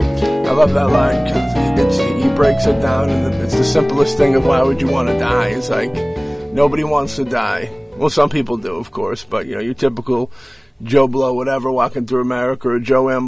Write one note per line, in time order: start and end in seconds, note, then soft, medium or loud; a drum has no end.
0.00 0.21 C#2 medium
0.00 0.86 C#3 soft
0.00 0.46 A#4 medium
0.00 kick medium
0.00 cross-stick medium
0.00 snare soft
0.21 0.84 A#3 medium
0.21 0.85 E4 medium
0.21 0.85 G#4 medium
0.21 snare soft
0.44 0.91 C#5 medium
0.44 cross-stick medium
0.44 snare soft
0.66 0.87 F#2 medium
0.66 kick soft
0.66 snare soft
0.87 1.09 B1 medium
0.87 1.73 B2 medium
0.87 1.32 D#3 medium
0.87 1.32 A#3 medium
0.87 1.32 C#4 medium
0.87 kick medium
0.87 snare soft
0.94 1.35 D#5 loud
1.10 1.72 B1 medium
1.10 snare soft
1.32 1.79 F5 medium
1.32 cross-stick medium
1.32 snare soft
1.54 2.17 D#3 medium
1.54 2.17 A#3 medium
1.54 2.17 C#4 medium
1.54 kick soft
1.54 snare soft
1.76 1.96 F#2 medium
1.76 2.63 F#2 soft
1.76 2.00 B4 medium
1.76 kick medium
1.76 snare soft
1.98 2.43 C#5 medium
1.98 cross-stick medium
1.98 snare soft
2.20 2.49 D#3 soft
2.20 2.49 A#3 soft
2.20 2.50 C#4 medium
2.20 snare soft
2.42 2.62 B1 medium
2.42 2.84 E5 medium
2.42 kick soft
2.42 snare soft
2.63 2.84 F#1 medium
2.63 3.50 F#2 soft
2.63 2.93 E3 soft
2.63 2.93 A3 medium
2.63 2.93 C4 medium
2.63 kick medium
2.63 cross-stick medium
2.63 snare soft
2.85 3.47 F#1 medium
2.85 snare soft
3.08 3.50 E3 soft
3.08 3.50 A3 medium
3.08 3.51 C4 medium
3.08 snare soft
3.30 kick soft
3.30 snare soft
3.52 3.73 B1 medium
3.52 4.38 B2 soft
3.52 3.71 A3 soft
3.52 3.71 D#4 medium
3.52 3.71 G4 medium
3.52 kick medium
3.52 cross-stick medium
3.52 snare soft
3.74 4.15 A3 medium
3.74 4.15 D#4 medium
3.74 4.15 G4 medium
3.74 snare soft
3.97 cross-stick medium
3.97 snare soft
4.01 4.44 A4 medium
4.18 4.39 B1 medium
4.18 5.03 B3 medium
4.18 5.03 D4 soft
4.18 5.03 G4 medium
4.18 kick soft
4.18 snare soft
4.40 4.61 E2 medium
4.40 5.25 E3 medium
4.40 kick medium
4.40 snare soft
4.45 4.88 B4 medium
4.62 5.24 E2 medium
4.62 snare soft
4.85 5.30 D5 medium
4.85 cross-stick medium
4.85 snare soft
5.06 5.69 B3 medium
5.06 5.69 D4 medium
5.06 5.69 G4 medium
5.06 kick soft
5.06 snare soft
5.28 5.48 B1 medium
5.28 6.13 B2 medium
5.28 5.96 B4 medium
5.28 kick medium
5.28 snare soft
5.51 cross-stick medium
5.51 snare soft
5.71 6.00 B3 medium
5.71 6.00 D4 medium
5.71 6.00 G4 medium
5.71 snare soft
5.94 6.14 E2 medium
5.94 6.79 A4 medium
5.94 kick soft
5.94 snare soft
6.16 6.36 D2 medium
6.16 7.01 D3 soft
6.16 6.44 C4 soft
6.16 6.44 F#4 medium
6.16 6.45 B4 medium
6.16 kick medium
6.16 cross-stick medium
6.16 snare soft
6.38 7.00 D2 medium
6.38 snare soft
6.60 7.03 C4 medium
6.60 7.04 F#4 medium
6.60 7.04 B4 medium
6.60 snare soft
6.82 kick soft
6.82 snare soft
7.04 7.24 A1 medium
7.04 7.89 A2 medium
7.04 kick medium
7.04 cross-stick medium
7.04 snare soft
7.25 7.66 C4 medium
7.25 7.66 F#4 medium
7.25 7.66 B4 medium
7.25 snare soft
7.49 7.92 A4 medium
7.49 cross-stick medium
7.49 snare soft
7.70 7.90 A1 medium
7.70 8.54 B3 medium
7.70 8.54 F#4 soft
7.70 8.55 A4 medium
7.70 kick soft
7.70 snare soft
7.92 8.12 G1 medium
7.92 8.77 G3 medium
7.92 8.14 B4 loud
7.92 kick medium
7.92 snare soft
8.14 8.75 G1 medium
8.14 8.57 F#4 medium
8.14 snare soft
8.36 cross-stick medium
8.36 snare soft
8.57 9.19 B3 medium
8.57 10.94 G4 medium
8.57 9.20 A4 medium
8.57 kick soft
8.57 snare soft
8.79 8.99 D2 medium
8.79 9.64 D3 medium
8.79 kick medium
8.79 snare soft
9.01 cross-stick soft
9.01 snare soft
9.22 9.51 B3 soft
9.22 9.50 F#4 medium
9.22 9.51 A4 medium
9.22 snare soft
9.45 9.65 G1 medium
9.45 kick soft
9.45 snare soft
9.66 9.87 G1 medium
9.66 10.52 G3 medium
9.66 9.95 B3 medium
9.66 9.95 F#4 medium
9.66 9.95 A4 medium
9.66 kick medium
9.66 cross-stick medium
9.66 snare soft
9.87 10.49 G1 medium
9.87 snare soft
10.10 10.54 B3 medium
10.10 10.55 A4 medium
10.10 snare soft
10.32 kick soft
10.32 snare soft
10.54 10.74 D2 medium
10.54 11.40 D3 medium
10.54 kick medium
10.54 cross-stick medium
10.54 snare soft
10.76 11.17 B3 medium
10.76 11.17 F#4 medium
10.76 11.17 A4 medium
10.76 snare soft
10.98 cross-stick medium
10.98 snare soft
11.19 11.40 G1 medium
11.19 11.38 B3 medium
11.19 11.38 F#4 soft
11.19 11.39 A4 medium
11.19 kick soft
11.19 snare soft